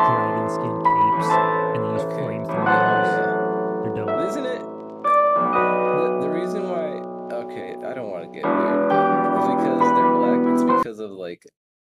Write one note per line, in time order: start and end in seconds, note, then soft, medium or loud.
0.00 1.11 A1 medium
0.00 1.15 E3 medium
0.00 1.20 A3 medium
0.00 1.24 C4 medium
0.00 1.30 E5 medium
0.00 1.28 A5 medium
0.00 3.85 C6 loud
0.85 1.62 B5 loud
1.12 2.47 A1 medium
1.12 2.62 E3 medium
1.21 2.55 A3 medium
1.25 2.60 C4 medium
1.29 2.66 C5 medium
1.29 2.70 E5 medium
1.29 5.19 A5 loud
2.49 5.49 A1 medium
2.49 5.39 F#3 medium
2.57 5.53 A3 medium
2.62 5.55 C4 medium
2.66 5.58 A4 medium
2.66 5.58 C5 medium
2.66 6.56 F#5 loud
4.08 5.73 E5 medium
5.04 5.88 D5 medium
5.36 8.39 B1 medium
5.40 8.41 F#3 soft
5.44 9.34 B3 soft
5.53 8.49 F#4 medium
5.53 9.45 B4 medium
5.53 8.48 D#5 medium
8.43 10.83 E1 medium
8.43 10.83 E2 medium
8.66 10.83 B2 medium
8.89 10.83 E3 medium
8.89 10.83 G4 medium
8.89 10.83 G5 loud
9.12 10.00 G3 medium
9.36 9.79 B3 medium
9.58 10.45 E4 medium
9.80 10.22 B3 medium
9.80 10.83 B4 medium
9.80 10.83 B5 loud
10.02 10.83 G3 medium
10.23 10.68 B3 medium
10.46 10.83 E4 medium
10.69 10.83 B3 medium
10.69 10.83 C5 medium
10.69 10.83 C6 loud